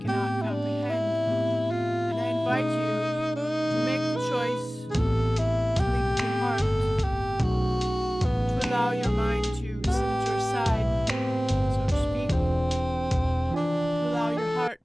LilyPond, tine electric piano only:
\new Staff \with { instrumentName = "Tine electric piano" } { \time 6/8 \key a \minor \tempo 4. = 49 <a, a b c' g'>4. <a, a b c' g'>4. | <b, a cis' dis' gis'>4. <b, a cis' dis' gis'>4. | <a, a b c' f' g'>4. <a, a b c' a'>4. | <b, fis a cis' dis' gis'>4. <b, fis a cis' dis' g' gis'>4. |
<a, a c' g' a' b'>4. <a, a b c' g' b'>4. | <e d' f' gis' c''>4. <e d' f' d'' gis''>4. | }